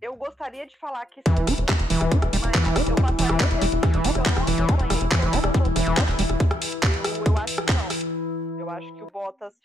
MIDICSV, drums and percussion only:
0, 0, Header, 1, 2, 480
1, 0, Start_track
1, 0, Tempo, 428571
1, 1410, Time_signature, 4, 2, 24, 8
1, 10177, End_track
2, 0, Start_track
2, 0, Title_t, "Drums"
2, 1409, Note_on_c, 9, 36, 108
2, 1410, Note_on_c, 9, 42, 65
2, 1521, Note_off_c, 9, 36, 0
2, 1522, Note_off_c, 9, 42, 0
2, 1530, Note_on_c, 9, 42, 42
2, 1642, Note_off_c, 9, 42, 0
2, 1650, Note_on_c, 9, 37, 38
2, 1650, Note_on_c, 9, 46, 105
2, 1762, Note_off_c, 9, 37, 0
2, 1762, Note_off_c, 9, 46, 0
2, 1770, Note_on_c, 9, 42, 38
2, 1882, Note_off_c, 9, 42, 0
2, 1889, Note_on_c, 9, 36, 119
2, 1890, Note_on_c, 9, 37, 73
2, 1890, Note_on_c, 9, 39, 120
2, 1890, Note_on_c, 9, 42, 65
2, 2001, Note_off_c, 9, 36, 0
2, 2002, Note_off_c, 9, 37, 0
2, 2002, Note_off_c, 9, 39, 0
2, 2002, Note_off_c, 9, 42, 0
2, 2010, Note_on_c, 9, 42, 41
2, 2122, Note_off_c, 9, 42, 0
2, 2129, Note_on_c, 9, 46, 98
2, 2241, Note_off_c, 9, 46, 0
2, 2250, Note_on_c, 9, 37, 40
2, 2250, Note_on_c, 9, 42, 44
2, 2362, Note_off_c, 9, 37, 0
2, 2362, Note_off_c, 9, 42, 0
2, 2369, Note_on_c, 9, 36, 119
2, 2369, Note_on_c, 9, 42, 72
2, 2481, Note_off_c, 9, 36, 0
2, 2481, Note_off_c, 9, 42, 0
2, 2489, Note_on_c, 9, 37, 68
2, 2489, Note_on_c, 9, 42, 41
2, 2601, Note_off_c, 9, 37, 0
2, 2601, Note_off_c, 9, 42, 0
2, 2609, Note_on_c, 9, 46, 101
2, 2721, Note_off_c, 9, 46, 0
2, 2730, Note_on_c, 9, 42, 43
2, 2842, Note_off_c, 9, 42, 0
2, 2849, Note_on_c, 9, 36, 115
2, 2849, Note_on_c, 9, 37, 36
2, 2849, Note_on_c, 9, 39, 113
2, 2849, Note_on_c, 9, 42, 65
2, 2961, Note_off_c, 9, 36, 0
2, 2961, Note_off_c, 9, 37, 0
2, 2961, Note_off_c, 9, 39, 0
2, 2961, Note_off_c, 9, 42, 0
2, 2969, Note_on_c, 9, 39, 38
2, 2969, Note_on_c, 9, 42, 40
2, 3081, Note_off_c, 9, 39, 0
2, 3081, Note_off_c, 9, 42, 0
2, 3089, Note_on_c, 9, 37, 79
2, 3089, Note_on_c, 9, 46, 91
2, 3201, Note_off_c, 9, 37, 0
2, 3201, Note_off_c, 9, 46, 0
2, 3209, Note_on_c, 9, 42, 40
2, 3321, Note_off_c, 9, 42, 0
2, 3329, Note_on_c, 9, 36, 119
2, 3329, Note_on_c, 9, 42, 66
2, 3441, Note_off_c, 9, 36, 0
2, 3441, Note_off_c, 9, 42, 0
2, 3449, Note_on_c, 9, 37, 36
2, 3449, Note_on_c, 9, 42, 41
2, 3561, Note_off_c, 9, 37, 0
2, 3561, Note_off_c, 9, 42, 0
2, 3569, Note_on_c, 9, 46, 105
2, 3681, Note_off_c, 9, 46, 0
2, 3689, Note_on_c, 9, 37, 78
2, 3689, Note_on_c, 9, 42, 39
2, 3801, Note_off_c, 9, 37, 0
2, 3801, Note_off_c, 9, 42, 0
2, 3809, Note_on_c, 9, 36, 123
2, 3809, Note_on_c, 9, 39, 116
2, 3809, Note_on_c, 9, 42, 64
2, 3921, Note_off_c, 9, 36, 0
2, 3921, Note_off_c, 9, 39, 0
2, 3921, Note_off_c, 9, 42, 0
2, 3929, Note_on_c, 9, 42, 41
2, 4041, Note_off_c, 9, 42, 0
2, 4049, Note_on_c, 9, 37, 38
2, 4049, Note_on_c, 9, 46, 98
2, 4161, Note_off_c, 9, 37, 0
2, 4161, Note_off_c, 9, 46, 0
2, 4169, Note_on_c, 9, 42, 42
2, 4281, Note_off_c, 9, 42, 0
2, 4289, Note_on_c, 9, 36, 122
2, 4289, Note_on_c, 9, 37, 79
2, 4289, Note_on_c, 9, 42, 70
2, 4401, Note_off_c, 9, 36, 0
2, 4401, Note_off_c, 9, 37, 0
2, 4401, Note_off_c, 9, 42, 0
2, 4409, Note_on_c, 9, 42, 40
2, 4521, Note_off_c, 9, 42, 0
2, 4529, Note_on_c, 9, 46, 108
2, 4641, Note_off_c, 9, 46, 0
2, 4649, Note_on_c, 9, 37, 37
2, 4649, Note_on_c, 9, 42, 39
2, 4761, Note_off_c, 9, 37, 0
2, 4761, Note_off_c, 9, 42, 0
2, 4769, Note_on_c, 9, 36, 123
2, 4769, Note_on_c, 9, 39, 124
2, 4769, Note_on_c, 9, 42, 65
2, 4881, Note_off_c, 9, 36, 0
2, 4881, Note_off_c, 9, 39, 0
2, 4881, Note_off_c, 9, 42, 0
2, 4889, Note_on_c, 9, 37, 73
2, 4889, Note_on_c, 9, 42, 39
2, 5001, Note_off_c, 9, 37, 0
2, 5001, Note_off_c, 9, 42, 0
2, 5009, Note_on_c, 9, 46, 96
2, 5121, Note_off_c, 9, 46, 0
2, 5129, Note_on_c, 9, 42, 40
2, 5241, Note_off_c, 9, 42, 0
2, 5249, Note_on_c, 9, 36, 124
2, 5250, Note_on_c, 9, 37, 41
2, 5250, Note_on_c, 9, 42, 68
2, 5361, Note_off_c, 9, 36, 0
2, 5362, Note_off_c, 9, 37, 0
2, 5362, Note_off_c, 9, 42, 0
2, 5370, Note_on_c, 9, 42, 41
2, 5482, Note_off_c, 9, 42, 0
2, 5489, Note_on_c, 9, 37, 79
2, 5489, Note_on_c, 9, 46, 114
2, 5601, Note_off_c, 9, 37, 0
2, 5601, Note_off_c, 9, 46, 0
2, 5610, Note_on_c, 9, 42, 39
2, 5722, Note_off_c, 9, 42, 0
2, 5729, Note_on_c, 9, 36, 123
2, 5730, Note_on_c, 9, 39, 119
2, 5730, Note_on_c, 9, 42, 59
2, 5841, Note_off_c, 9, 36, 0
2, 5842, Note_off_c, 9, 39, 0
2, 5842, Note_off_c, 9, 42, 0
2, 5850, Note_on_c, 9, 37, 38
2, 5850, Note_on_c, 9, 42, 39
2, 5962, Note_off_c, 9, 37, 0
2, 5962, Note_off_c, 9, 42, 0
2, 5970, Note_on_c, 9, 46, 101
2, 6082, Note_off_c, 9, 46, 0
2, 6090, Note_on_c, 9, 37, 85
2, 6090, Note_on_c, 9, 42, 39
2, 6202, Note_off_c, 9, 37, 0
2, 6202, Note_off_c, 9, 42, 0
2, 6209, Note_on_c, 9, 36, 122
2, 6210, Note_on_c, 9, 42, 67
2, 6321, Note_off_c, 9, 36, 0
2, 6322, Note_off_c, 9, 42, 0
2, 6330, Note_on_c, 9, 42, 37
2, 6442, Note_off_c, 9, 42, 0
2, 6450, Note_on_c, 9, 37, 38
2, 6450, Note_on_c, 9, 46, 104
2, 6562, Note_off_c, 9, 37, 0
2, 6562, Note_off_c, 9, 46, 0
2, 6570, Note_on_c, 9, 42, 37
2, 6682, Note_off_c, 9, 42, 0
2, 6689, Note_on_c, 9, 36, 127
2, 6690, Note_on_c, 9, 37, 78
2, 6690, Note_on_c, 9, 39, 114
2, 6690, Note_on_c, 9, 42, 61
2, 6801, Note_off_c, 9, 36, 0
2, 6802, Note_off_c, 9, 37, 0
2, 6802, Note_off_c, 9, 39, 0
2, 6802, Note_off_c, 9, 42, 0
2, 6810, Note_on_c, 9, 39, 38
2, 6810, Note_on_c, 9, 42, 41
2, 6922, Note_off_c, 9, 39, 0
2, 6922, Note_off_c, 9, 42, 0
2, 6930, Note_on_c, 9, 46, 99
2, 7042, Note_off_c, 9, 46, 0
2, 7050, Note_on_c, 9, 37, 40
2, 7050, Note_on_c, 9, 42, 37
2, 7162, Note_off_c, 9, 37, 0
2, 7162, Note_off_c, 9, 42, 0
2, 7169, Note_on_c, 9, 36, 118
2, 7170, Note_on_c, 9, 42, 64
2, 7281, Note_off_c, 9, 36, 0
2, 7282, Note_off_c, 9, 42, 0
2, 7290, Note_on_c, 9, 37, 80
2, 7290, Note_on_c, 9, 42, 38
2, 7402, Note_off_c, 9, 37, 0
2, 7402, Note_off_c, 9, 42, 0
2, 7410, Note_on_c, 9, 46, 116
2, 7522, Note_off_c, 9, 46, 0
2, 7530, Note_on_c, 9, 42, 37
2, 7642, Note_off_c, 9, 42, 0
2, 7650, Note_on_c, 9, 36, 127
2, 7650, Note_on_c, 9, 37, 39
2, 7650, Note_on_c, 9, 39, 116
2, 7650, Note_on_c, 9, 42, 61
2, 7762, Note_off_c, 9, 36, 0
2, 7762, Note_off_c, 9, 37, 0
2, 7762, Note_off_c, 9, 39, 0
2, 7762, Note_off_c, 9, 42, 0
2, 7770, Note_on_c, 9, 42, 38
2, 7882, Note_off_c, 9, 42, 0
2, 7890, Note_on_c, 9, 37, 84
2, 7890, Note_on_c, 9, 46, 100
2, 8002, Note_off_c, 9, 37, 0
2, 8002, Note_off_c, 9, 46, 0
2, 8010, Note_on_c, 9, 42, 41
2, 8122, Note_off_c, 9, 42, 0
2, 8130, Note_on_c, 9, 36, 121
2, 8130, Note_on_c, 9, 42, 65
2, 8242, Note_off_c, 9, 36, 0
2, 8242, Note_off_c, 9, 42, 0
2, 8250, Note_on_c, 9, 37, 40
2, 8250, Note_on_c, 9, 42, 37
2, 8362, Note_off_c, 9, 37, 0
2, 8362, Note_off_c, 9, 42, 0
2, 8370, Note_on_c, 9, 46, 112
2, 8482, Note_off_c, 9, 46, 0
2, 8490, Note_on_c, 9, 37, 83
2, 8490, Note_on_c, 9, 42, 37
2, 8602, Note_off_c, 9, 37, 0
2, 8602, Note_off_c, 9, 42, 0
2, 8610, Note_on_c, 9, 36, 127
2, 8610, Note_on_c, 9, 39, 113
2, 8610, Note_on_c, 9, 42, 60
2, 8722, Note_off_c, 9, 36, 0
2, 8722, Note_off_c, 9, 39, 0
2, 8722, Note_off_c, 9, 42, 0
2, 8730, Note_on_c, 9, 42, 40
2, 8842, Note_off_c, 9, 42, 0
2, 8850, Note_on_c, 9, 37, 43
2, 8850, Note_on_c, 9, 46, 97
2, 8962, Note_off_c, 9, 37, 0
2, 8962, Note_off_c, 9, 46, 0
2, 8970, Note_on_c, 9, 42, 36
2, 9082, Note_off_c, 9, 42, 0
2, 10177, End_track
0, 0, End_of_file